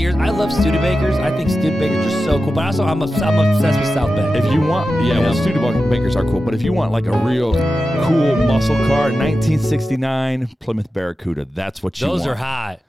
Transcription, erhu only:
0, 0, Header, 1, 2, 480
1, 0, Start_track
1, 0, Tempo, 886263
1, 785, Time_signature, 2, 2, 24, 8
1, 785, Tempo, 857143
1, 2705, Tempo, 879765
1, 4145, Tempo, 851064
1, 5522, End_track
2, 0, Start_track
2, 0, Title_t, "Erhu"
2, 0, Program_c, 0, 110
2, 85, Note_on_c, 0, 68, 76
2, 318, Note_on_c, 0, 76, 90
2, 327, Note_off_c, 0, 68, 0
2, 550, Note_on_c, 0, 75, 83
2, 558, Note_off_c, 0, 76, 0
2, 787, Note_off_c, 0, 75, 0
2, 796, Note_on_c, 0, 73, 91
2, 1490, Note_off_c, 0, 73, 0
2, 1731, Note_on_c, 0, 76, 69
2, 1770, Note_on_c, 0, 75, 108
2, 1779, Note_off_c, 0, 76, 0
2, 2001, Note_off_c, 0, 75, 0
2, 2004, Note_on_c, 0, 76, 90
2, 2219, Note_off_c, 0, 76, 0
2, 2246, Note_on_c, 0, 75, 83
2, 2485, Note_on_c, 0, 72, 81
2, 2493, Note_off_c, 0, 75, 0
2, 2513, Note_on_c, 0, 69, 70
2, 2522, Note_off_c, 0, 72, 0
2, 2556, Note_on_c, 0, 72, 83
2, 2564, Note_off_c, 0, 69, 0
2, 2714, Note_on_c, 0, 71, 89
2, 2722, Note_off_c, 0, 72, 0
2, 2828, Note_on_c, 0, 74, 85
2, 2836, Note_off_c, 0, 71, 0
2, 2946, Note_on_c, 0, 73, 73
2, 2955, Note_off_c, 0, 74, 0
2, 3202, Note_on_c, 0, 71, 67
2, 3211, Note_off_c, 0, 73, 0
2, 3556, Note_off_c, 0, 71, 0
2, 3931, Note_on_c, 0, 68, 76
2, 4032, Note_off_c, 0, 68, 0
2, 4160, Note_on_c, 0, 76, 88
2, 4398, Note_on_c, 0, 75, 87
2, 4406, Note_off_c, 0, 76, 0
2, 4437, Note_on_c, 0, 76, 75
2, 4446, Note_off_c, 0, 75, 0
2, 4485, Note_on_c, 0, 75, 89
2, 4493, Note_off_c, 0, 76, 0
2, 4641, Note_on_c, 0, 73, 93
2, 4650, Note_off_c, 0, 75, 0
2, 5353, Note_off_c, 0, 73, 0
2, 5522, End_track
0, 0, End_of_file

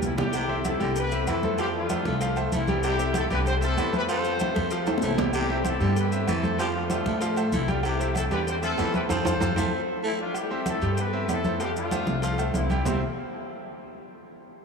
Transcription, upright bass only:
0, 0, Header, 1, 2, 480
1, 0, Start_track
1, 0, Key_signature, 0, "major"
1, 0, Tempo, 313316
1, 515, Time_signature, 4, 2, 24, 8
1, 22432, End_track
2, 0, Start_track
2, 0, Title_t, "Upright bass"
2, 0, Program_c, 0, 32
2, 31, Note_on_c, 0, 36, 83
2, 1147, Note_off_c, 0, 36, 0
2, 1240, Note_on_c, 0, 36, 97
2, 1906, Note_off_c, 0, 36, 0
2, 1951, Note_on_c, 0, 41, 83
2, 3065, Note_off_c, 0, 41, 0
2, 3143, Note_on_c, 0, 36, 103
2, 3815, Note_off_c, 0, 36, 0
2, 3861, Note_on_c, 0, 36, 87
2, 4977, Note_off_c, 0, 36, 0
2, 5064, Note_on_c, 0, 36, 98
2, 5733, Note_off_c, 0, 36, 0
2, 5778, Note_on_c, 0, 41, 86
2, 6893, Note_off_c, 0, 41, 0
2, 6982, Note_on_c, 0, 41, 100
2, 7650, Note_off_c, 0, 41, 0
2, 7704, Note_on_c, 0, 36, 91
2, 8815, Note_off_c, 0, 36, 0
2, 8891, Note_on_c, 0, 43, 99
2, 9562, Note_off_c, 0, 43, 0
2, 9613, Note_on_c, 0, 41, 96
2, 10728, Note_off_c, 0, 41, 0
2, 10813, Note_on_c, 0, 45, 98
2, 11482, Note_off_c, 0, 45, 0
2, 11521, Note_on_c, 0, 36, 102
2, 12641, Note_off_c, 0, 36, 0
2, 12726, Note_on_c, 0, 40, 94
2, 13398, Note_off_c, 0, 40, 0
2, 13461, Note_on_c, 0, 41, 98
2, 13903, Note_off_c, 0, 41, 0
2, 13941, Note_on_c, 0, 41, 99
2, 14116, Note_off_c, 0, 41, 0
2, 14181, Note_on_c, 0, 41, 102
2, 14355, Note_off_c, 0, 41, 0
2, 14418, Note_on_c, 0, 41, 103
2, 14594, Note_off_c, 0, 41, 0
2, 14654, Note_on_c, 0, 41, 98
2, 14832, Note_off_c, 0, 41, 0
2, 16571, Note_on_c, 0, 43, 97
2, 17243, Note_off_c, 0, 43, 0
2, 17288, Note_on_c, 0, 41, 92
2, 18409, Note_off_c, 0, 41, 0
2, 18499, Note_on_c, 0, 36, 99
2, 19169, Note_off_c, 0, 36, 0
2, 19213, Note_on_c, 0, 36, 95
2, 19641, Note_off_c, 0, 36, 0
2, 19703, Note_on_c, 0, 36, 101
2, 19926, Note_off_c, 0, 36, 0
2, 22432, End_track
0, 0, End_of_file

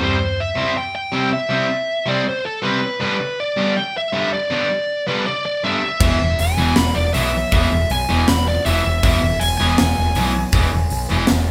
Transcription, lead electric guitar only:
0, 0, Header, 1, 2, 480
1, 0, Start_track
1, 0, Tempo, 375940
1, 9, Time_signature, 4, 2, 24, 8
1, 14695, End_track
2, 0, Start_track
2, 0, Title_t, "Lead electric guitar"
2, 0, Program_c, 0, 29
2, 44, Note_on_c, 0, 72, 85
2, 515, Note_on_c, 0, 76, 85
2, 520, Note_off_c, 0, 72, 0
2, 984, Note_off_c, 0, 76, 0
2, 989, Note_on_c, 0, 79, 90
2, 1205, Note_off_c, 0, 79, 0
2, 1220, Note_on_c, 0, 79, 94
2, 1695, Note_off_c, 0, 79, 0
2, 1700, Note_on_c, 0, 76, 91
2, 2657, Note_on_c, 0, 74, 79
2, 2683, Note_off_c, 0, 76, 0
2, 2900, Note_off_c, 0, 74, 0
2, 2919, Note_on_c, 0, 72, 88
2, 3125, Note_on_c, 0, 69, 78
2, 3128, Note_off_c, 0, 72, 0
2, 3367, Note_off_c, 0, 69, 0
2, 3372, Note_on_c, 0, 71, 85
2, 3829, Note_off_c, 0, 71, 0
2, 3845, Note_on_c, 0, 71, 88
2, 4341, Note_on_c, 0, 74, 93
2, 4342, Note_off_c, 0, 71, 0
2, 4810, Note_on_c, 0, 79, 93
2, 4830, Note_off_c, 0, 74, 0
2, 5034, Note_off_c, 0, 79, 0
2, 5075, Note_on_c, 0, 76, 99
2, 5527, Note_off_c, 0, 76, 0
2, 5532, Note_on_c, 0, 74, 99
2, 6475, Note_off_c, 0, 74, 0
2, 6481, Note_on_c, 0, 71, 86
2, 6715, Note_off_c, 0, 71, 0
2, 6715, Note_on_c, 0, 74, 86
2, 6950, Note_off_c, 0, 74, 0
2, 6966, Note_on_c, 0, 74, 94
2, 7203, Note_off_c, 0, 74, 0
2, 7203, Note_on_c, 0, 76, 97
2, 7660, Note_off_c, 0, 76, 0
2, 7675, Note_on_c, 0, 76, 94
2, 8168, Note_on_c, 0, 80, 102
2, 8178, Note_off_c, 0, 76, 0
2, 8634, Note_on_c, 0, 83, 102
2, 8665, Note_off_c, 0, 80, 0
2, 8870, Note_on_c, 0, 74, 89
2, 8891, Note_off_c, 0, 83, 0
2, 9106, Note_off_c, 0, 74, 0
2, 9111, Note_on_c, 0, 76, 93
2, 9590, Note_off_c, 0, 76, 0
2, 9605, Note_on_c, 0, 76, 102
2, 10101, Note_on_c, 0, 80, 102
2, 10103, Note_off_c, 0, 76, 0
2, 10543, Note_off_c, 0, 80, 0
2, 10580, Note_on_c, 0, 83, 98
2, 10800, Note_off_c, 0, 83, 0
2, 10829, Note_on_c, 0, 74, 96
2, 11042, Note_off_c, 0, 74, 0
2, 11042, Note_on_c, 0, 76, 89
2, 11524, Note_off_c, 0, 76, 0
2, 11539, Note_on_c, 0, 76, 96
2, 11997, Note_on_c, 0, 80, 96
2, 12029, Note_off_c, 0, 76, 0
2, 12210, Note_off_c, 0, 80, 0
2, 12226, Note_on_c, 0, 80, 91
2, 14695, Note_off_c, 0, 80, 0
2, 14695, End_track
0, 0, End_of_file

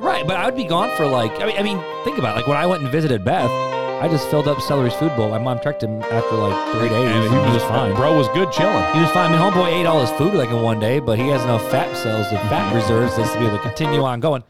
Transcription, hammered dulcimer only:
0, 0, Header, 1, 2, 480
1, 0, Start_track
1, 0, Tempo, 666667
1, 567, Time_signature, 2, 2, 24, 8
1, 1524, Tempo, 640342
1, 3444, Tempo, 663717
1, 4884, Tempo, 639659
1, 7284, Tempo, 661521
1, 10302, End_track
2, 0, Start_track
2, 0, Title_t, "Hammered dulcimer"
2, 0, Program_c, 0, 15
2, 0, Note_on_c, 0, 48, 48
2, 0, Note_on_c, 0, 51, 58
2, 73, Note_off_c, 0, 51, 0
2, 540, Note_on_c, 0, 51, 48
2, 554, Note_off_c, 0, 48, 0
2, 1988, Note_off_c, 0, 51, 0
2, 2461, Note_on_c, 0, 48, 53
2, 3429, Note_on_c, 0, 55, 55
2, 3916, Note_off_c, 0, 48, 0
2, 4876, Note_off_c, 0, 55, 0
2, 5344, Note_on_c, 0, 48, 57
2, 6302, Note_on_c, 0, 51, 64
2, 6307, Note_off_c, 0, 48, 0
2, 7259, Note_off_c, 0, 51, 0
2, 7268, Note_on_c, 0, 51, 51
2, 7520, Note_on_c, 0, 58, 38
2, 7754, Note_on_c, 0, 63, 39
2, 8233, Note_on_c, 0, 48, 53
2, 8492, Note_off_c, 0, 58, 0
2, 8729, Note_off_c, 0, 51, 0
2, 8734, Note_off_c, 0, 63, 0
2, 9202, Note_on_c, 0, 51, 56
2, 9213, Note_off_c, 0, 48, 0
2, 10154, Note_on_c, 0, 46, 61
2, 10302, Note_off_c, 0, 46, 0
2, 10302, Note_off_c, 0, 51, 0
2, 10302, End_track
0, 0, End_of_file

